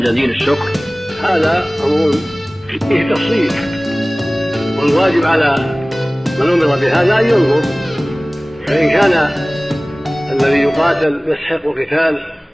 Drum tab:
HH |x-x-x-x-x-x-x-x-|x-x-x-x-x-x-x-x-|x-x-x-x-x-x-x-x-|x-x-x-x-x-x-x-x-|
SD |----o--o----o---|----o--o----o---|----o--o----o---|----o--o----o---|
FT |------o---o--oo-|------o---o--oo-|------o---o--oo-|------o---o--oo-|
BD |o---o---o---o---|o---o---o---o---|o---o---o---o-o-|----o---o---o---|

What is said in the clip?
جزيل الشكر؟ هذا أمر فيه تفصيل والواجب على من أمر بهذا أن ينظر. فإن كان الذي يقاتل يستحق قتال